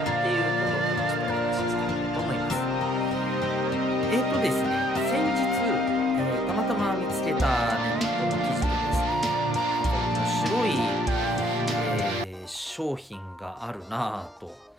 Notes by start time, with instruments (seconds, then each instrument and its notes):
Already playing: analog synth pad D3 F3 A#3 F5 A5
0.06 twelve-string acoustic guitar A#2 F4, shakuhachi D5
0.67 twelve-string acoustic guitar D4
0.97 twelve-string acoustic guitar F4
1.28 twelve-string acoustic guitar D4, shakuhachi A#4
1.59 twelve-string acoustic guitar F4
1.89 twelve-string acoustic guitar D4
2.19 twelve-string acoustic guitar F4
2.50 twelve-string acoustic guitar C3 G4, analog synth pad G3 C4 D#4 A#4 D#5, shakuhachi C5
2.81 twelve-string acoustic guitar A#3
3.11 twelve-string acoustic guitar C4, shakuhachi C5
3.42 twelve-string acoustic guitar G4
3.72 twelve-string acoustic guitar C4, shakuhachi D#5
4.03 twelve-string acoustic guitar G4
4.19 shakuhachi D#5
4.34 twelve-string acoustic guitar C4
4.64 twelve-string acoustic guitar G4, shakuhachi G5
4.95 twelve-string acoustic guitar C3 G4, shakuhachi E5
5.13 shakuhachi F5
5.26 twelve-string acoustic guitar A#3
5.57 twelve-string acoustic guitar C4
5.87 twelve-string acoustic guitar G4
6.18 twelve-string acoustic guitar C4, shakuhachi D#5
6.49 twelve-string acoustic guitar G4
6.79 twelve-string acoustic guitar C4
7.10 twelve-string acoustic guitar G4
7.37 overdriven electric guitar A#2 D3 F3, analog synth pad A#2 F3 D4 F4 D5, twelve-string acoustic guitar A#2 F4, kick, closed hi-hat
7.41 overdriven electric guitar A#3 D4, shakuhachi D5
7.45 overdriven electric guitar A4
7.70 twelve-string acoustic guitar A3, closed hi-hat
8.01 twelve-string acoustic guitar D4, shakuhachi F5, snare, closed hi-hat, tambourine
8.31 twelve-string acoustic guitar F4, closed hi-hat
8.61 overdriven electric guitar A#2 D3 F3 A#3 D4, twelve-string acoustic guitar D4, shakuhachi A5, kick, closed hi-hat
8.93 twelve-string acoustic guitar F4, kick, closed hi-hat
9.08 shakuhachi A#5
9.23 twelve-string acoustic guitar D4, snare, closed hi-hat, tambourine
9.54 overdriven electric guitar F3 A#3 D4, twelve-string acoustic guitar F4, shakuhachi A#5, closed hi-hat
9.83 overdriven electric guitar A#2 D3 F3 A#3 D4 A4, twelve-string acoustic guitar A#2 F4, analog synth pad G4, shakuhachi A#5, kick, closed hi-hat
9.90 shakuhachi A5
10.15 twelve-string acoustic guitar A3, closed hi-hat
10.44 overdriven electric guitar F3 A#3 D4, twelve-string acoustic guitar D4, snare, closed hi-hat, tambourine
10.50 overdriven electric guitar A4
10.76 twelve-string acoustic guitar F4, closed hi-hat
11.06 overdriven electric guitar A#2 D3 F3 A#3 D4 A4, twelve-string acoustic guitar D4, shakuhachi G5, kick, closed hi-hat
11.38 twelve-string acoustic guitar F4, closed hi-hat
11.68 twelve-string acoustic guitar D4, shakuhachi F5, snare, closed hi-hat, tambourine
11.98 overdriven electric guitar A#3 D4 A4, twelve-string acoustic guitar F4, closed hi-hat
12.03 overdriven electric guitar F3